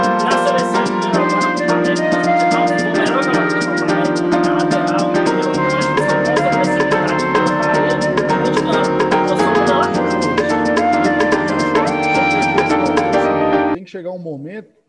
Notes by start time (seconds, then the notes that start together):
Already playing: F3 G3 A#3 F4 G4 A4 C5
0.04 low conga, shaker
0.19 shaker
0.30 G3 A#3 F4 C5, high conga, shaker
0.47 shaker
0.58 high conga, low conga, shaker
0.74 G3 A#3 F4 A#4, shaker
0.86 high conga, low conga, shaker
1.02 shaker
1.13 D#3 F3 G3 D4 D#4 G4 C5 D5, low conga, shaker
1.30 shaker
1.41 high conga, shaker
1.57 D5, high conga, shaker
1.68 F3 D4 D#4 A#4, shaker
1.85 high conga, shaker
1.96 D#5, shaker
2.12 F3 D4 D#4 F4, high conga, shaker
2.24 F5, low conga, shaker
2.39 shaker
2.51 F3 D4 D#4 A#4, high conga, shaker
2.67 D5, shaker
2.79 high conga, low conga, shaker
2.94 F3 D4 D#4 G4, shaker
3.06 A#4, high conga, low conga, shaker
3.22 shaker
3.33 F3 D4 D#4 G4, low conga, shaker
3.50 shaker
3.61 high conga, shaker
3.77 high conga, shaker
3.88 F3 D4 D#4 G4, shaker
4.05 high conga, shaker
4.16 shaker
4.32 F3 D4 D#4 F4, high conga, shaker
4.44 low conga, shaker
4.60 shaker
4.71 F3 D4 D#4 F4, high conga, shaker
4.87 shaker
4.99 high conga, low conga, shaker
5.14 F3 D4 D#4 G4, shaker
5.26 D#3 F#3 A#3 C4 D#4 F#4 A#4, high conga, low conga, shaker
5.42 shaker
5.54 D2 C5, low conga, shaker
5.70 shaker
5.81 high conga, shaker
5.97 D5, cross-stick, high conga, shaker
6.08 F#3 C4 D#4 A#4, shaker
6.25 high conga, shaker
6.37 F5, cross-stick, shaker
6.52 F#3 C4 D#4 A#4, high conga, shaker
6.64 D5, low conga, shaker
6.80 cross-stick, shaker
6.91 F#3 C4 D#4 A4, cross-stick, high conga, shaker
7.08 C5, shaker
7.19 high conga, low conga, shaker
7.34 F#3 C4 D#4 C5, cross-stick, shaker
7.46 D5, high conga, low conga, shaker
7.63 shaker
7.73 D2 F#3 C4 D#4 A#4, low conga, shaker
7.90 shaker
8.02 high conga, shaker
8.17 cross-stick, high conga, shaker
8.29 F#3 C4 D#4 A#4, shaker
8.45 high conga, shaker
8.57 cross-stick, shaker
8.72 F#3 C4 D#4 A#4, high conga, shaker
8.84 low conga, shaker
9.00 cross-stick, shaker
9.11 F#3 C4 D#4 A#4 G5, cross-stick, high conga, shaker
9.28 shaker
9.39 F#2 F#3 A#3 E4 G#4 G#5, high conga, low conga, shaker
9.55 F#3 A#3 E4 G#4, cross-stick, shaker
9.67 A#5, high conga, low conga, shaker
9.83 shaker
9.94 F2 D#3 A#3 D4 G4 C5, low conga, shaker
10.10 shaker
10.22 high conga, shaker
10.38 D5, cross-stick, high conga, shaker
10.49 D#3 A#3 D4 A4, shaker
10.65 high conga, shaker
10.77 F5, cross-stick, shaker
10.92 D#3 A#3 D4 F4, high conga, shaker
11.04 D5, low conga, shaker
11.20 cross-stick, shaker
11.31 D#3 A#3 D4 G4, cross-stick, high conga, shaker
11.48 C5, shaker
11.59 high conga, low conga, shaker
11.75 D#3 A#3 D4 A4, cross-stick, shaker
11.87 G5, high conga, low conga, shaker
12.03 shaker
12.14 F2 D#3 A#3 D4 A#4, low conga, shaker
12.31 shaker
12.42 high conga, shaker
12.58 cross-stick, high conga, shaker
12.69 D#3 A#3 D4 A4, shaker
12.86 high conga, shaker
12.97 F5, cross-stick, shaker
13.13 D#3 A#3 D4 G4 D5, high conga, shaker
13.25 D#5
13.41 D#5
13.52 D#3 A#3 D4 G4 G5
13.68 F5